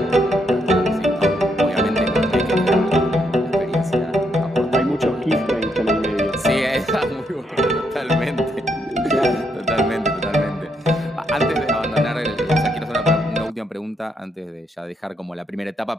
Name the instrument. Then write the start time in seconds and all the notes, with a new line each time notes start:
harpsichord
Already playing: B2 A4
0.13 B3 G4 B4
0.32 G3
0.49 B2
0.69 F#2 F#4 A4
0.86 A3
1.04 D4
1.22 G2 B4 D5
1.41 G3
1.59 B3 D4
1.77 A2 A4 C5
1.96 A3 D5
2.07 C5
2.16 A3 B4
2.23 C5
2.34 B2 B4
2.40 C5
2.50 F#3 B4
2.57 C5
2.67 G4 B4
2.72 F#3 A3
2.92 E2 E4 G4
3.13 E3
3.34 B2
3.53 G3
3.74 E3
3.93 B2
4.14 G3
4.34 E3
4.56 B2
4.73 C3 E5
5.03 B2
5.31 A2 D5
5.50 B4
5.63 C5
5.76 B4
5.88 G#2 E5
6.04 C5
6.19 D5
6.34 C5
6.45 A2 E4 D5
6.75 C5
6.89 A4
7.02 B4
7.58 C3 A4
7.63 B4
7.70 A4
8.10 E3 E4 A5
8.38 C3
8.68 G5
8.97 F5
9.11 E5
9.23 B2 G5
9.68 E5
9.78 C3 G4 F5
10.06 E5
10.23 C5
10.34 D3 D5
10.86 E3 C5
11.29 D5
11.41 C3 A4 E5
11.56 F#5
11.69 E5
11.84 C5
11.97 D3 D5
12.25 C5
12.39 B4
12.50 D#3 F#5
12.57 G5
12.66 F#5
12.95 D#5
13.06 E3 E4 E5
13.36 C5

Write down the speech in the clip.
Claro, claro, sí, no, obviamente no, hay que negar que la, experiencia aporta. Hay muchos keyframes en el medio. Sí, muy bueno, totalmente. Claro. Totalmente, totalmente. Antes de abandonar, o sea, quiero hacer una, última pregunta antes de ya dejar como la primera etapa,